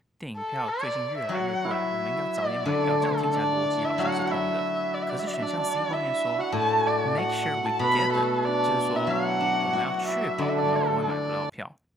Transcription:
0.37 0.70 A4 medium
0.68 1.17 D5 medium
1.17 1.36 E5 medium
1.29 3.32 F#3 soft
1.29 3.99 F#4 medium
1.35 1.72 F#5 medium
1.65 2.16 E4 medium
1.70 2.39 E5 medium
2.16 3.83 E4 medium
2.37 2.68 D5 medium
2.65 4.62 D3 medium
2.65 3.33 D4 medium
2.65 3.05 D5 medium
3.00 7.44 A3 medium
3.00 3.37 A4 medium
3.33 5.41 D4 medium
3.33 3.86 D5 medium
3.84 4.30 E4 medium
3.84 4.01 E5 medium
3.98 5.91 F#3 soft
3.98 4.23 F#4 medium
3.98 4.33 F#5 medium
4.24 6.38 F#4 soft
4.31 5.90 E4 medium
4.31 4.96 E5 medium
4.94 5.04 D5 medium
5.02 5.11 E5 medium
5.10 5.21 D5 medium
5.19 5.28 E5 medium
5.27 5.35 D5 medium
5.34 5.44 E5 medium
5.41 5.57 D4 medium
5.41 5.60 D5 medium
5.57 8.47 D4 medium
5.57 5.94 D5 medium
5.91 8.95 E4 medium
5.91 6.42 E5 medium
6.38 7.17 F#4 medium
6.38 6.54 F#5 medium
6.52 7.81 A2 medium
6.52 7.65 A4 medium
6.52 6.88 A5 medium
6.86 7.19 D5 medium
7.18 9.11 F#4 medium
7.18 7.67 F#5 medium
7.65 10.58 A4 medium
7.65 7.81 A5 medium
7.79 9.73 B2 medium
7.79 10.55 B4 medium
7.79 8.11 B5 loud
8.13 10.73 A3 medium
8.13 8.46 A4 medium
8.45 10.41 D4 medium
8.45 8.98 D5 medium
8.95 10.07 E4 medium
8.95 9.12 E5 medium
9.07 11.06 F#3 medium
9.07 10.07 F#5 medium
9.12 9.75 F#4 medium
9.40 10.73 D4 soft
9.73 11.07 F#4 soft
9.73 11.50 F#4 medium
10.08 11.01 E4 medium
10.08 10.43 E5 medium
10.38 11.50 D3 medium
10.38 10.53 D4 medium
10.38 10.50 D5 medium
10.48 10.60 E5 medium
10.54 11.07 D4 medium
10.58 10.77 D5 medium
10.74 11.50 A3 medium
10.74 11.11 A4 medium
11.01 11.50 E4 soft
11.07 11.50 D4 medium
11.07 11.50 D5 medium

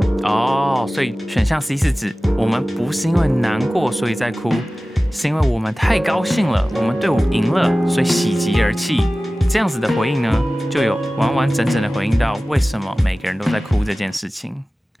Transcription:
0.00 1.36 G3 medium
0.00 1.37 D4 medium
0.00 1.37 F4 medium
0.00 0.27 F#4 medium
0.00 1.38 A4 medium
0.00 1.39 A#4 medium
0.00 0.27 B4 medium
0.00 kick loud
0.00 closed hi-hat medium
0.29 closed hi-hat soft
0.47 closed hi-hat soft
0.76 closed hi-hat soft
0.95 closed hi-hat medium
1.19 closed hi-hat soft
1.38 kick medium
1.38 closed hi-hat medium
1.61 closed hi-hat soft
1.82 kick medium
1.82 closed hi-hat medium
2.07 closed hi-hat soft
2.24 2.97 G3 medium
2.24 2.97 D4 medium
2.24 2.98 F4 medium
2.24 2.98 A4 medium
2.24 kick loud
2.24 closed hi-hat medium
2.28 2.99 A#4 medium
2.52 closed hi-hat soft
2.68 closed hi-hat medium
2.98 closed hi-hat soft
3.14 3.51 G3 medium
3.14 3.51 D4 medium
3.14 3.52 F4 medium
3.14 3.52 A4 medium
3.14 kick medium
3.14 closed hi-hat medium
3.18 3.53 C5 medium
3.43 closed hi-hat soft
3.59 4.95 G#3 medium
3.59 4.95 D#4 medium
3.59 4.96 F#4 medium
3.59 4.97 A#4 medium
3.59 closed hi-hat medium
3.63 4.97 B4 medium
3.87 closed hi-hat soft
4.06 closed hi-hat medium
4.34 closed hi-hat soft
4.51 snare medium
4.51 closed hi-hat medium
4.78 closed hi-hat soft
4.96 kick medium
4.96 closed hi-hat medium
5.19 closed hi-hat soft
5.40 kick medium
5.40 closed hi-hat medium
5.66 closed hi-hat soft
5.82 6.55 G#3 medium
5.82 6.56 D#4 medium
5.82 6.56 F#4 medium
5.82 6.57 A#4 medium
5.82 kick medium
5.82 closed hi-hat medium
5.87 5.93 C5 medium
5.93 6.61 C#5 medium
6.10 closed hi-hat soft
6.27 snare medium
6.27 closed hi-hat medium
6.55 kick medium
6.55 closed hi-hat soft
6.71 7.08 G#3 medium
6.71 7.09 D#4 medium
6.71 7.10 F#4 medium
6.71 7.10 A#4 medium
6.75 7.11 C#5 medium
6.75 closed hi-hat medium
7.02 closed hi-hat soft
7.17 7.54 F3 medium
7.17 7.54 C4 medium
7.17 7.55 D#4 medium
7.17 7.55 G4 medium
7.17 kick loud
7.17 closed hi-hat medium
7.17 shaker medium
7.21 7.56 G#4 medium
7.45 closed hi-hat soft
7.62 8.98 F3 medium
7.62 8.99 C4 medium
7.62 8.99 D#4 medium
7.62 9.00 G5 medium
7.62 closed hi-hat medium
7.62 shaker soft
7.67 9.00 G#4 medium
7.90 closed hi-hat soft
7.90 shaker soft
8.08 8.54 F4 medium
8.08 snare medium
8.08 closed hi-hat medium
8.08 shaker medium
8.36 closed hi-hat soft
8.53 8.66 G#4 medium
8.53 kick medium
8.53 closed hi-hat medium
8.53 shaker soft
8.77 closed hi-hat soft
8.77 shaker soft
8.98 9.90 G4 medium
8.98 kick medium
8.98 closed hi-hat medium
8.98 shaker medium
9.24 closed hi-hat soft
9.41 kick loud
9.41 closed hi-hat medium
9.41 shaker medium
9.68 closed hi-hat soft
9.68 shaker soft
9.85 10.33 A#4 medium
9.85 snare loud
9.85 closed hi-hat medium
9.85 shaker medium
10.15 closed hi-hat soft
10.29 11.06 C#3 medium
10.29 11.06 C#4 medium
10.29 11.07 D#4 medium
10.29 11.07 E4 medium
10.29 10.77 B4 medium
10.29 kick loud
10.29 closed hi-hat medium
10.29 shaker soft
10.34 11.08 B4 medium
10.59 closed hi-hat soft
10.59 shaker medium
10.77 12.52 C#5 loud
10.77 closed hi-hat medium
10.77 shaker medium
11.03 closed hi-hat soft
11.20 12.56 C#3 medium
11.20 12.57 C#4 medium
11.20 12.57 D#4 medium
11.20 12.58 E4 medium
11.20 closed hi-hat medium
11.20 shaker soft
11.24 12.58 B4 medium
11.48 closed hi-hat soft
11.48 shaker soft
11.66 snare loud
11.66 closed hi-hat medium
11.66 shaker medium
11.94 closed hi-hat soft
12.11 kick medium
12.11 closed hi-hat medium
12.11 shaker soft
12.35 closed hi-hat soft
12.35 shaker soft
12.55 kick loud
12.55 closed hi-hat medium
12.55 shaker medium
12.82 closed hi-hat soft
12.98 kick loud
12.98 closed hi-hat medium
12.98 shaker medium
13.26 closed hi-hat soft
13.26 shaker soft
13.42 snare loud
13.42 closed hi-hat medium
13.42 shaker medium
13.71 kick medium
13.71 closed hi-hat soft
13.89 closed hi-hat medium
13.89 shaker soft

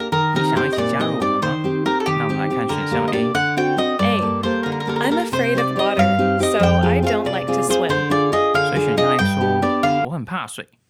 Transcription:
0.12 0.55 D#3 medium
0.12 0.33 A#4 medium
0.35 0.54 C4 soft
0.35 0.54 D#4 soft
0.35 0.55 G4 soft
0.35 0.55 A#4 medium
0.55 0.91 C4 soft
0.55 0.91 D#4 soft
0.55 0.91 G4 soft
0.55 0.71 C5 medium
0.73 0.77 D#5 medium
0.77 1.20 A#2 medium
0.77 0.99 D5 medium
0.99 1.19 C4 soft
0.99 1.20 D#4 soft
0.99 1.20 G4 medium
0.99 1.20 D#5 medium
1.20 1.37 C4 soft
1.20 1.38 D#4 soft
1.20 1.38 G4 soft
1.20 1.42 D5 medium
1.42 1.84 D#3 medium
1.42 1.83 C5 medium
1.64 1.84 C4 soft
1.64 1.84 D#4 soft
1.64 1.85 G4 soft
1.85 2.20 C4 soft
1.85 2.20 D#4 soft
1.85 2.20 G4 medium
1.85 1.99 A#4 medium
2.00 2.07 A4 medium
2.06 2.49 D#3 medium
2.06 2.72 G4 medium
2.29 2.49 C4 soft
2.29 2.49 D#4 soft
2.29 2.50 G4 medium
2.50 2.66 C4 soft
2.50 2.66 D#4 soft
2.50 2.67 G4 soft
2.69 3.12 D3 medium
2.69 3.05 A#4 medium
2.91 3.12 A#3 soft
2.91 3.12 D4 soft
2.91 3.12 G4 soft
3.08 3.12 D#5 soft
3.13 3.30 A#3 soft
3.13 3.30 D4 soft
3.13 3.30 G4 soft
3.13 3.32 D5 medium
3.34 3.77 D3 medium
3.34 3.55 F#5 medium
3.57 3.76 C4 soft
3.57 3.76 D4 soft
3.57 3.77 F#4 soft
3.57 3.77 G5 medium
3.77 3.94 C4 soft
3.77 3.94 D4 soft
3.77 3.95 F#4 medium
3.77 3.99 D#5 medium
3.99 4.42 G2 medium
3.99 4.40 D5 medium
4.21 4.42 A#3 soft
4.21 4.43 G4 soft
4.21 4.43 A4 soft
4.43 4.79 A#3 soft
4.43 4.79 G4 soft
4.43 4.80 A4 medium
4.43 4.63 C5 medium
4.63 5.09 D3 medium
4.63 4.71 A#4 soft
4.72 4.79 A#4 soft
4.80 4.88 A#4 medium
4.87 5.08 A#3 soft
4.87 5.09 G4 soft
4.87 5.10 A4 soft
4.87 4.95 A#4 soft
4.96 5.02 A#4 soft
5.04 5.10 A#4 soft
5.09 5.27 A#3 soft
5.09 5.27 G4 soft
5.09 5.28 A4 soft
5.09 5.18 A#4 medium
5.20 5.26 A#4 soft
5.32 5.75 C3 medium
5.32 5.56 C5 medium
5.55 5.75 C4 soft
5.55 5.75 D#4 soft
5.55 5.76 G4 soft
5.55 5.78 D5 medium
5.76 6.11 C4 soft
5.76 6.11 D#4 soft
5.76 6.11 G4 soft
5.76 5.97 D#5 medium
5.97 6.39 G2 medium
5.97 6.39 F5 medium
6.19 6.38 C4 medium
6.19 6.39 D#4 soft
6.19 6.39 G4 medium
6.39 6.56 C4 medium
6.39 6.57 D#4 soft
6.39 6.57 G4 medium
6.39 6.61 D#5 medium
6.60 7.02 F2 medium
6.60 7.03 G5 medium
6.82 7.01 C4 soft
6.82 7.02 F4 soft
6.82 7.03 G#4 soft
7.03 7.38 C4 soft
7.03 7.38 F4 soft
7.03 7.39 G#4 medium
7.07 7.12 F5 medium
7.25 7.67 C3 medium
7.25 7.66 D5 medium
7.48 7.67 C4 medium
7.48 7.68 F4 soft
7.48 7.68 G#4 medium
7.68 7.85 C4 soft
7.68 7.86 F4 soft
7.68 7.86 G#4 soft
7.68 7.76 C5 medium
7.89 8.31 D3 medium
7.89 8.10 C5 medium
8.10 8.31 D4 soft
8.10 8.31 F4 soft
8.10 8.32 G#4 soft
8.10 8.31 D5 medium
8.32 8.67 D4 medium
8.32 8.67 F4 soft
8.32 8.68 G#4 medium
8.32 8.52 D#5 medium
8.54 8.96 D3 medium
8.54 8.95 F5 medium
8.75 8.96 D4 medium
8.75 8.96 F4 soft
8.75 8.96 G#4 medium
8.97 9.14 D4 soft
8.97 9.14 F4 soft
8.97 9.14 G#4 medium
8.97 9.17 D#5 medium
9.19 9.61 G2 medium
9.19 9.63 G5 medium
9.41 9.61 B3 soft
9.41 9.61 D4 soft
9.41 9.61 G4 medium
9.62 9.97 B3 medium
9.62 9.98 D4 soft
9.62 9.98 G4 medium
9.62 9.84 D5 medium
9.83 10.05 D3 medium
9.83 10.05 F5 medium

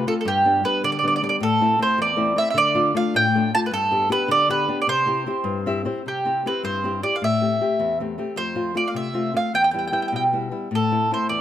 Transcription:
0.07 0.22 A3 soft
0.07 0.22 C4 soft
0.07 0.22 F4 soft
0.07 0.13 A4 medium
0.21 0.26 A4 medium
0.25 0.63 G2 medium
0.25 0.62 G4 medium
0.45 0.63 G3 soft
0.45 0.63 B3 soft
0.45 0.64 D4 soft
0.64 0.95 G3 soft
0.64 0.95 B3 soft
0.64 0.96 D4 soft
0.64 0.82 B4 medium
0.84 1.21 D3 medium
0.84 0.91 D5 medium
0.92 0.98 D5 medium
0.99 1.06 D5 medium
1.03 1.21 G3 soft
1.03 1.22 B3 soft
1.03 1.21 D4 medium
1.08 1.14 D5 medium
1.16 1.22 D5 medium
1.22 1.37 G3 soft
1.22 1.38 B3 soft
1.22 1.38 D4 soft
1.22 1.28 D5 medium
1.29 1.35 D5 medium
1.40 1.79 A2 medium
1.40 1.78 A4 medium
1.61 1.78 A3 soft
1.61 1.78 C4 soft
1.61 1.78 E4 soft
1.79 2.10 A3 soft
1.79 2.11 C4 soft
1.79 2.10 E4 soft
1.79 1.99 C5 medium
1.98 2.36 E2 medium
1.98 2.36 D5 medium
2.16 2.35 A3 soft
2.16 2.35 C4 soft
2.16 2.35 E4 medium
2.36 2.52 A3 soft
2.36 2.52 C4 soft
2.36 2.52 E4 soft
2.36 2.49 E5 medium
2.50 2.92 D3 medium
2.50 2.57 E5 medium
2.58 2.93 D5 loud
2.74 2.93 A3 soft
2.74 2.93 D4 soft
2.74 2.95 F4 medium
2.95 3.26 A3 soft
2.95 3.25 D4 soft
2.95 3.26 F4 medium
2.95 3.13 F5 medium
3.14 3.51 A2 medium
3.14 3.54 G5 medium
3.35 3.53 A3 soft
3.35 3.54 D4 soft
3.35 3.54 F4 medium
3.54 3.68 A3 soft
3.54 3.69 D4 soft
3.54 3.69 F4 soft
3.54 3.59 A5 loud
3.66 3.72 B4 medium
3.71 4.09 G2 medium
3.71 4.08 A4 medium
3.91 4.08 B3 soft
3.91 4.09 D4 soft
3.91 4.09 G4 medium
4.09 4.41 B3 soft
4.09 4.41 D4 medium
4.09 4.41 G4 medium
4.09 4.29 B4 medium
4.28 4.66 D3 medium
4.28 4.49 D5 medium
4.48 4.67 B3 soft
4.48 4.67 D4 soft
4.48 4.68 G4 medium
4.48 4.79 B4 medium
4.68 4.83 B3 soft
4.68 4.83 D4 soft
4.68 4.84 G4 soft
4.82 4.88 D5 medium
4.87 5.25 C3 medium
4.87 5.64 C5 loud
5.06 5.25 C4 soft
5.06 5.25 E4 soft
5.06 5.26 G4 medium
5.26 5.58 C4 soft
5.26 5.59 E4 soft
5.26 5.59 G4 soft
5.44 5.84 G2 medium
5.66 5.84 C4 soft
5.66 5.85 E4 soft
5.66 5.85 G4 soft
5.66 5.85 E5 medium
5.85 6.01 C4 soft
5.85 6.01 E4 soft
5.85 6.01 G4 soft
5.85 6.04 C5 soft
6.06 6.44 C3 soft
6.06 6.48 G4 medium
6.25 6.45 C4 soft
6.25 6.45 E4 soft
6.25 6.45 G4 soft
6.46 6.77 C4 soft
6.46 6.77 E4 soft
6.46 6.78 G4 soft
6.46 6.64 B4 medium
6.63 7.02 G2 medium
6.63 7.01 C5 medium
6.84 7.01 C4 soft
6.84 7.02 E4 soft
6.84 7.02 G4 soft
7.02 7.18 C4 soft
7.02 7.18 E4 soft
7.02 7.19 G4 soft
7.02 7.15 D5 medium
7.16 7.23 F5 medium
7.22 7.60 A2 medium
7.22 7.97 E5 medium
7.41 7.60 A3 soft
7.41 7.60 C4 soft
7.41 7.60 G4 soft
7.61 7.92 A3 soft
7.61 7.93 C4 soft
7.61 7.93 G4 soft
7.79 8.18 E2 medium
8.00 8.17 A3 soft
8.00 8.17 C4 soft
8.00 8.18 G4 soft
8.18 8.33 A3 soft
8.18 8.34 C4 soft
8.18 8.34 G4 soft
8.36 8.74 F2 medium
8.36 8.73 C5 medium
8.55 8.73 A3 soft
8.55 8.74 C4 soft
8.55 8.74 F4 soft
8.74 9.06 A3 soft
8.74 9.07 C4 soft
8.74 9.07 F4 soft
8.74 8.88 D5 medium
8.88 8.95 F5 soft
8.94 9.33 C3 medium
8.94 9.32 E5 medium
9.13 9.32 A3 soft
9.13 9.33 C4 soft
9.13 9.33 F4 soft
9.34 9.49 A3 soft
9.34 9.50 C4 soft
9.34 9.50 F4 soft
9.34 9.54 F5 medium
9.54 9.93 E2 medium
9.54 9.62 G5 medium
9.64 9.70 G5 medium
9.71 9.91 G3 soft
9.71 9.91 B3 soft
9.71 9.91 E4 soft
9.71 9.77 G5 medium
9.79 9.85 G5 soft
9.88 9.92 G5 medium
9.92 10.24 G3 soft
9.92 10.25 B3 soft
9.92 10.25 E4 soft
9.92 10.00 G5 medium
10.02 10.07 G5 medium
10.08 10.15 G5 soft
10.12 10.51 B2 soft
10.12 10.23 G5 medium
10.33 10.50 G3 soft
10.33 10.50 B3 soft
10.33 10.51 E4 soft
10.51 10.67 G3 soft
10.51 10.67 B3 soft
10.51 10.68 E4 soft
10.71 11.10 A2 medium
10.75 11.11 A4 medium
10.91 11.10 A3 soft
10.91 11.10 C4 soft
10.91 11.11 E4 soft
11.11 11.40 A3 soft
11.11 11.40 C4 soft
11.11 11.40 E4 soft
11.11 11.29 C5 medium
11.29 11.40 E2 medium
11.29 11.40 D5 medium

